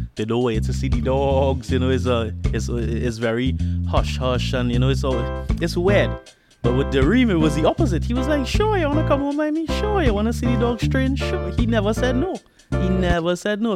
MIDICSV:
0, 0, Header, 1, 5, 480
1, 0, Start_track
1, 0, Tempo, 761421
1, 1063, Time_signature, 4, 2, 24, 8
1, 8279, End_track
2, 0, Start_track
2, 0, Title_t, "Grand piano"
2, 0, Program_c, 0, 0
2, 3224, Note_on_c, 0, 64, 82
2, 3228, Note_on_c, 0, 67, 77
2, 3232, Note_on_c, 0, 72, 103
2, 3382, Note_off_c, 0, 64, 0
2, 3384, Note_off_c, 0, 67, 0
2, 3386, Note_off_c, 0, 72, 0
2, 3705, Note_on_c, 0, 64, 89
2, 3709, Note_on_c, 0, 67, 75
2, 3713, Note_on_c, 0, 72, 98
2, 3863, Note_off_c, 0, 64, 0
2, 3865, Note_off_c, 0, 67, 0
2, 3866, Note_off_c, 0, 72, 0
2, 4186, Note_on_c, 0, 64, 90
2, 4190, Note_on_c, 0, 67, 83
2, 4194, Note_on_c, 0, 72, 101
2, 4343, Note_off_c, 0, 64, 0
2, 4345, Note_off_c, 0, 67, 0
2, 4347, Note_off_c, 0, 72, 0
2, 4667, Note_on_c, 0, 64, 87
2, 4670, Note_on_c, 0, 67, 81
2, 4674, Note_on_c, 0, 72, 99
2, 4823, Note_off_c, 0, 64, 0
2, 4825, Note_off_c, 0, 67, 0
2, 4827, Note_off_c, 0, 72, 0
2, 5145, Note_on_c, 0, 64, 95
2, 5148, Note_on_c, 0, 67, 81
2, 5153, Note_on_c, 0, 72, 96
2, 5302, Note_off_c, 0, 64, 0
2, 5304, Note_off_c, 0, 67, 0
2, 5306, Note_off_c, 0, 72, 0
2, 5626, Note_on_c, 0, 64, 89
2, 5630, Note_on_c, 0, 67, 79
2, 5634, Note_on_c, 0, 72, 102
2, 5783, Note_off_c, 0, 64, 0
2, 5785, Note_off_c, 0, 67, 0
2, 5786, Note_off_c, 0, 72, 0
2, 6105, Note_on_c, 0, 64, 92
2, 6109, Note_on_c, 0, 67, 82
2, 6113, Note_on_c, 0, 72, 107
2, 6262, Note_off_c, 0, 64, 0
2, 6264, Note_off_c, 0, 67, 0
2, 6266, Note_off_c, 0, 72, 0
2, 6583, Note_on_c, 0, 64, 89
2, 6588, Note_on_c, 0, 67, 86
2, 6591, Note_on_c, 0, 72, 96
2, 6733, Note_off_c, 0, 67, 0
2, 6733, Note_off_c, 0, 72, 0
2, 6741, Note_off_c, 0, 64, 0
2, 6742, Note_on_c, 0, 67, 25
2, 6743, Note_on_c, 0, 72, 27
2, 6774, Note_off_c, 0, 67, 0
2, 6774, Note_off_c, 0, 72, 0
2, 7063, Note_on_c, 0, 65, 90
2, 7067, Note_on_c, 0, 69, 85
2, 7070, Note_on_c, 0, 74, 108
2, 7220, Note_off_c, 0, 65, 0
2, 7222, Note_off_c, 0, 69, 0
2, 7224, Note_off_c, 0, 74, 0
2, 7542, Note_on_c, 0, 65, 87
2, 7546, Note_on_c, 0, 69, 83
2, 7549, Note_on_c, 0, 74, 90
2, 7699, Note_off_c, 0, 65, 0
2, 7701, Note_off_c, 0, 69, 0
2, 7703, Note_off_c, 0, 74, 0
2, 8020, Note_on_c, 0, 65, 93
2, 8024, Note_on_c, 0, 69, 84
2, 8028, Note_on_c, 0, 74, 101
2, 8178, Note_off_c, 0, 65, 0
2, 8180, Note_off_c, 0, 69, 0
2, 8182, Note_off_c, 0, 74, 0
2, 8279, End_track
3, 0, Start_track
3, 0, Title_t, "Clean electric guitar"
3, 0, Program_c, 1, 27
3, 2983, Note_on_c, 1, 48, 75
3, 3127, Note_off_c, 1, 48, 0
3, 3465, Note_on_c, 1, 45, 77
3, 3609, Note_off_c, 1, 45, 0
3, 3703, Note_on_c, 1, 46, 72
3, 3796, Note_off_c, 1, 46, 0
3, 4188, Note_on_c, 1, 48, 74
3, 4331, Note_off_c, 1, 48, 0
3, 4426, Note_on_c, 1, 50, 72
3, 4570, Note_off_c, 1, 50, 0
3, 4667, Note_on_c, 1, 46, 85
3, 4759, Note_off_c, 1, 46, 0
3, 4908, Note_on_c, 1, 48, 81
3, 5051, Note_off_c, 1, 48, 0
3, 5386, Note_on_c, 1, 45, 80
3, 5530, Note_off_c, 1, 45, 0
3, 5625, Note_on_c, 1, 46, 71
3, 5717, Note_off_c, 1, 46, 0
3, 6107, Note_on_c, 1, 48, 90
3, 6250, Note_off_c, 1, 48, 0
3, 6344, Note_on_c, 1, 50, 70
3, 6488, Note_off_c, 1, 50, 0
3, 6585, Note_on_c, 1, 48, 77
3, 6677, Note_off_c, 1, 48, 0
3, 6821, Note_on_c, 1, 50, 79
3, 6966, Note_off_c, 1, 50, 0
3, 7300, Note_on_c, 1, 45, 77
3, 7445, Note_off_c, 1, 45, 0
3, 7541, Note_on_c, 1, 46, 63
3, 7634, Note_off_c, 1, 46, 0
3, 8018, Note_on_c, 1, 48, 78
3, 8163, Note_off_c, 1, 48, 0
3, 8259, Note_on_c, 1, 50, 73
3, 8279, Note_off_c, 1, 50, 0
3, 8279, End_track
4, 0, Start_track
4, 0, Title_t, "Fingered electric bass"
4, 0, Program_c, 2, 33
4, 343, Note_on_c, 2, 36, 84
4, 573, Note_off_c, 2, 36, 0
4, 583, Note_on_c, 2, 38, 100
4, 813, Note_off_c, 2, 38, 0
4, 822, Note_on_c, 2, 40, 89
4, 971, Note_off_c, 2, 40, 0
4, 1065, Note_on_c, 2, 41, 98
4, 1524, Note_off_c, 2, 41, 0
4, 1544, Note_on_c, 2, 36, 91
4, 1774, Note_off_c, 2, 36, 0
4, 1785, Note_on_c, 2, 38, 91
4, 1933, Note_off_c, 2, 38, 0
4, 2180, Note_on_c, 2, 40, 76
4, 2262, Note_off_c, 2, 40, 0
4, 2267, Note_on_c, 2, 41, 95
4, 2496, Note_off_c, 2, 41, 0
4, 2505, Note_on_c, 2, 38, 85
4, 2735, Note_off_c, 2, 38, 0
4, 2746, Note_on_c, 2, 34, 84
4, 2975, Note_off_c, 2, 34, 0
4, 2986, Note_on_c, 2, 36, 98
4, 3445, Note_off_c, 2, 36, 0
4, 3465, Note_on_c, 2, 33, 92
4, 3695, Note_off_c, 2, 33, 0
4, 3706, Note_on_c, 2, 34, 91
4, 3854, Note_off_c, 2, 34, 0
4, 4188, Note_on_c, 2, 36, 89
4, 4416, Note_off_c, 2, 36, 0
4, 4427, Note_on_c, 2, 38, 97
4, 4656, Note_off_c, 2, 38, 0
4, 4668, Note_on_c, 2, 34, 93
4, 4814, Note_off_c, 2, 34, 0
4, 4908, Note_on_c, 2, 36, 97
4, 5366, Note_off_c, 2, 36, 0
4, 5388, Note_on_c, 2, 33, 95
4, 5616, Note_off_c, 2, 33, 0
4, 5627, Note_on_c, 2, 34, 80
4, 5774, Note_off_c, 2, 34, 0
4, 6108, Note_on_c, 2, 36, 95
4, 6336, Note_off_c, 2, 36, 0
4, 6346, Note_on_c, 2, 38, 96
4, 6575, Note_off_c, 2, 38, 0
4, 6587, Note_on_c, 2, 36, 82
4, 6733, Note_off_c, 2, 36, 0
4, 6825, Note_on_c, 2, 38, 98
4, 7283, Note_off_c, 2, 38, 0
4, 7302, Note_on_c, 2, 33, 92
4, 7532, Note_off_c, 2, 33, 0
4, 7543, Note_on_c, 2, 34, 82
4, 7690, Note_off_c, 2, 34, 0
4, 8019, Note_on_c, 2, 36, 86
4, 8249, Note_off_c, 2, 36, 0
4, 8259, Note_on_c, 2, 38, 93
4, 8279, Note_off_c, 2, 38, 0
4, 8279, End_track
5, 0, Start_track
5, 0, Title_t, "Drums"
5, 105, Note_on_c, 9, 42, 91
5, 168, Note_off_c, 9, 42, 0
5, 258, Note_on_c, 9, 42, 59
5, 321, Note_off_c, 9, 42, 0
5, 342, Note_on_c, 9, 42, 64
5, 405, Note_off_c, 9, 42, 0
5, 496, Note_on_c, 9, 42, 33
5, 559, Note_off_c, 9, 42, 0
5, 580, Note_on_c, 9, 42, 97
5, 582, Note_on_c, 9, 36, 117
5, 588, Note_on_c, 9, 37, 109
5, 643, Note_off_c, 9, 42, 0
5, 645, Note_off_c, 9, 36, 0
5, 651, Note_off_c, 9, 37, 0
5, 739, Note_on_c, 9, 42, 43
5, 802, Note_off_c, 9, 42, 0
5, 816, Note_on_c, 9, 46, 83
5, 879, Note_off_c, 9, 46, 0
5, 1061, Note_on_c, 9, 42, 91
5, 1125, Note_off_c, 9, 42, 0
5, 1212, Note_on_c, 9, 42, 51
5, 1275, Note_off_c, 9, 42, 0
5, 1296, Note_on_c, 9, 42, 82
5, 1359, Note_off_c, 9, 42, 0
5, 1539, Note_on_c, 9, 42, 86
5, 1543, Note_on_c, 9, 36, 100
5, 1549, Note_on_c, 9, 37, 101
5, 1602, Note_off_c, 9, 42, 0
5, 1606, Note_off_c, 9, 36, 0
5, 1612, Note_off_c, 9, 37, 0
5, 1698, Note_on_c, 9, 42, 48
5, 1761, Note_off_c, 9, 42, 0
5, 1781, Note_on_c, 9, 42, 73
5, 1844, Note_off_c, 9, 42, 0
5, 1940, Note_on_c, 9, 42, 36
5, 2003, Note_off_c, 9, 42, 0
5, 2027, Note_on_c, 9, 42, 91
5, 2090, Note_off_c, 9, 42, 0
5, 2181, Note_on_c, 9, 42, 55
5, 2244, Note_off_c, 9, 42, 0
5, 2266, Note_on_c, 9, 42, 72
5, 2329, Note_off_c, 9, 42, 0
5, 2419, Note_on_c, 9, 42, 33
5, 2483, Note_off_c, 9, 42, 0
5, 2501, Note_on_c, 9, 42, 96
5, 2504, Note_on_c, 9, 36, 117
5, 2509, Note_on_c, 9, 37, 107
5, 2564, Note_off_c, 9, 42, 0
5, 2567, Note_off_c, 9, 36, 0
5, 2572, Note_off_c, 9, 37, 0
5, 2661, Note_on_c, 9, 42, 44
5, 2724, Note_off_c, 9, 42, 0
5, 2738, Note_on_c, 9, 42, 76
5, 2801, Note_off_c, 9, 42, 0
5, 2892, Note_on_c, 9, 42, 34
5, 2955, Note_off_c, 9, 42, 0
5, 2982, Note_on_c, 9, 42, 90
5, 3045, Note_off_c, 9, 42, 0
5, 3133, Note_on_c, 9, 42, 49
5, 3196, Note_off_c, 9, 42, 0
5, 3219, Note_on_c, 9, 42, 79
5, 3282, Note_off_c, 9, 42, 0
5, 3377, Note_on_c, 9, 42, 33
5, 3440, Note_off_c, 9, 42, 0
5, 3460, Note_on_c, 9, 42, 85
5, 3465, Note_on_c, 9, 36, 111
5, 3470, Note_on_c, 9, 37, 93
5, 3523, Note_off_c, 9, 42, 0
5, 3528, Note_off_c, 9, 36, 0
5, 3533, Note_off_c, 9, 37, 0
5, 3619, Note_on_c, 9, 42, 50
5, 3682, Note_off_c, 9, 42, 0
5, 3701, Note_on_c, 9, 42, 73
5, 3709, Note_on_c, 9, 37, 68
5, 3764, Note_off_c, 9, 42, 0
5, 3772, Note_off_c, 9, 37, 0
5, 3948, Note_on_c, 9, 42, 93
5, 4011, Note_off_c, 9, 42, 0
5, 4102, Note_on_c, 9, 42, 55
5, 4165, Note_off_c, 9, 42, 0
5, 4187, Note_on_c, 9, 42, 72
5, 4250, Note_off_c, 9, 42, 0
5, 4423, Note_on_c, 9, 42, 96
5, 4426, Note_on_c, 9, 36, 118
5, 4431, Note_on_c, 9, 37, 107
5, 4486, Note_off_c, 9, 42, 0
5, 4489, Note_off_c, 9, 36, 0
5, 4494, Note_off_c, 9, 37, 0
5, 4583, Note_on_c, 9, 42, 45
5, 4646, Note_off_c, 9, 42, 0
5, 4660, Note_on_c, 9, 46, 75
5, 4723, Note_off_c, 9, 46, 0
5, 4905, Note_on_c, 9, 42, 96
5, 4968, Note_off_c, 9, 42, 0
5, 5053, Note_on_c, 9, 42, 54
5, 5116, Note_off_c, 9, 42, 0
5, 5140, Note_on_c, 9, 42, 82
5, 5203, Note_off_c, 9, 42, 0
5, 5381, Note_on_c, 9, 42, 81
5, 5386, Note_on_c, 9, 36, 112
5, 5391, Note_on_c, 9, 37, 99
5, 5444, Note_off_c, 9, 42, 0
5, 5449, Note_off_c, 9, 36, 0
5, 5454, Note_off_c, 9, 37, 0
5, 5540, Note_on_c, 9, 42, 52
5, 5603, Note_off_c, 9, 42, 0
5, 5622, Note_on_c, 9, 42, 75
5, 5685, Note_off_c, 9, 42, 0
5, 5869, Note_on_c, 9, 42, 89
5, 5932, Note_off_c, 9, 42, 0
5, 6021, Note_on_c, 9, 42, 53
5, 6084, Note_off_c, 9, 42, 0
5, 6106, Note_on_c, 9, 42, 68
5, 6169, Note_off_c, 9, 42, 0
5, 6342, Note_on_c, 9, 42, 103
5, 6344, Note_on_c, 9, 36, 118
5, 6350, Note_on_c, 9, 37, 110
5, 6405, Note_off_c, 9, 42, 0
5, 6407, Note_off_c, 9, 36, 0
5, 6413, Note_off_c, 9, 37, 0
5, 6501, Note_on_c, 9, 42, 47
5, 6564, Note_off_c, 9, 42, 0
5, 6577, Note_on_c, 9, 46, 76
5, 6640, Note_off_c, 9, 46, 0
5, 6821, Note_on_c, 9, 42, 91
5, 6884, Note_off_c, 9, 42, 0
5, 6972, Note_on_c, 9, 42, 53
5, 7035, Note_off_c, 9, 42, 0
5, 7057, Note_on_c, 9, 42, 86
5, 7120, Note_off_c, 9, 42, 0
5, 7297, Note_on_c, 9, 42, 82
5, 7302, Note_on_c, 9, 36, 107
5, 7307, Note_on_c, 9, 37, 100
5, 7360, Note_off_c, 9, 42, 0
5, 7365, Note_off_c, 9, 36, 0
5, 7370, Note_off_c, 9, 37, 0
5, 7457, Note_on_c, 9, 42, 53
5, 7520, Note_off_c, 9, 42, 0
5, 7538, Note_on_c, 9, 42, 75
5, 7601, Note_off_c, 9, 42, 0
5, 7784, Note_on_c, 9, 42, 87
5, 7847, Note_off_c, 9, 42, 0
5, 7936, Note_on_c, 9, 42, 53
5, 7999, Note_off_c, 9, 42, 0
5, 8019, Note_on_c, 9, 42, 67
5, 8082, Note_off_c, 9, 42, 0
5, 8256, Note_on_c, 9, 42, 96
5, 8259, Note_on_c, 9, 36, 113
5, 8279, Note_off_c, 9, 36, 0
5, 8279, Note_off_c, 9, 42, 0
5, 8279, End_track
0, 0, End_of_file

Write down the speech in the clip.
They don't wait to see the dogs. You know, it's a it's it's very hush hush, and you know, it's all it's weird. But with Dareem, it was the opposite. He was like, "Sure, you wanna come home by me? Sure, you wanna see the dogs train? Sure." He never said no. He never said no.